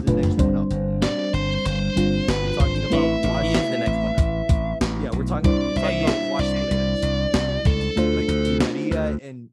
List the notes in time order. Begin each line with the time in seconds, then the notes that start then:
0.07 F#1 A3 D4 F4 B4, closed hi-hat, mid tom
0.23 closed hi-hat, floor tom
0.37 G1 G3 C4 D4 C5, kick, closed hi-hat
0.70 G1, closed hi-hat
1.02 D5, snare, closed hi-hat
1.33 G1 C5, closed hi-hat
1.66 G1 C5, closed hi-hat
1.96 G1 G3 C4 D4 F4, closed hi-hat
2.28 G1 B4, snare, closed hi-hat
2.60 G#1 C5, kick, closed hi-hat
2.76 closed hi-hat
2.90 A1 A3 C4 E4 B4 E5, closed hi-hat
3.23 A1, closed hi-hat
3.54 snare, closed hi-hat
3.86 A1, closed hi-hat
4.18 A1, kick, closed hi-hat
4.49 A1, kick, closed hi-hat
4.81 A1, snare, closed hi-hat
5.12 B1, closed hi-hat
5.28 closed hi-hat
5.43 C2 G3 D4 E4 C5 D5, kick, closed hi-hat
5.76 C2 E5, closed hi-hat
6.07 snare, closed hi-hat
6.39 C2 D5, closed hi-hat
6.71 C2, closed hi-hat
7.02 C2, closed hi-hat
7.34 C2, snare, closed hi-hat
7.65 C#2 A4, kick, closed hi-hat
7.81 closed hi-hat
7.96 D2 A3 D4 F4 C5, closed hi-hat
8.28 D2, closed hi-hat
8.45 closed hi-hat
8.60 snare, closed hi-hat
8.91 D2, closed hi-hat